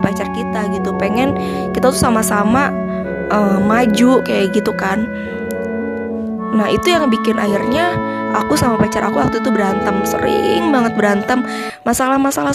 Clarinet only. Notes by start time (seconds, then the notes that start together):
Already playing: A3
0.20 C#4
0.50 A3
0.78 F#3
1.06 A3
1.33 C#4
1.62 A3
1.90 F#3
2.19 A3
2.48 C#4
2.76 A3
3.05 F3
3.33 G#3
3.61 B3
3.90 C#4
4.17 B3
4.45 G#3
4.71 F3
5.00 G#3
5.27 F#3
5.54 A3
5.81 C#4
6.10 A3
6.37 F#3
6.65 A3
6.93 C#4
7.18 A3
7.47 E3
7.74 A3
8.02 C#4
8.29 A3
8.56 E3
8.84 A3
9.12 C#4
9.39 A3
9.67 E3
9.95 A3
10.24 C#4
10.51 A3
10.78 E3
11.07 A3
11.34 C#4
11.62 A3